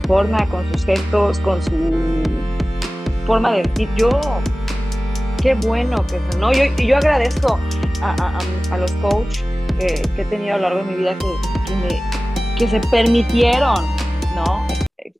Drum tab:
HH |------------------------------------------------------------------------------------------------|------------------------------------------------------------------------------------------------|x-----------x-----------x-----------x-----------x-----------x-----------x-----------x-----------|x-----------------------x-----------x-----------x-----------x-----------x-----------x--x--x--x--|
CP |------------------------------------------------x-----------------------------------------------|------------------------------------------------x-----------------------------------------------|------------------------------------------------x-----------------------------------------------|------------------------------------------------x-----------------------------------------------|
BD |o-----------------o-----------------o-----------------------------------------------o-----------|------------------o-----------------o-----------------------o-----------------------------o-----|o-----------------o-----------------o-----------------------------------------------o-----------|------------------o-----------------------------------------o-----------o-----------------o-----|

HH |x-----------x-----------x-----------x-----------x-----------x-----------x-----------x-----------|x-----------------------x---x---x---x-----------------------------------------------------------|x-----------x-----------x-----------x-----------x-----------x-----------x-----------x-----------|x-----------------------x-----------x-----------x-----------x-----------x-----------x--x--x-----|
CP |------------------------------------------------x-----------------------------------------------|------------------------------------------------------------------------------------------------|------------------------------------------------x-----------------------------------------------|------------------------------------------------x-----------------------------------------------|
BD |o-----------------o-----------------o-----------------------------------------------o-----------|------------------o-----------------o-----------------------------------------------------------|o-----------------o-----------------o-----------------------------------------------o-----------|------------------o-----------------------------------------o-----------o-----------------o-----|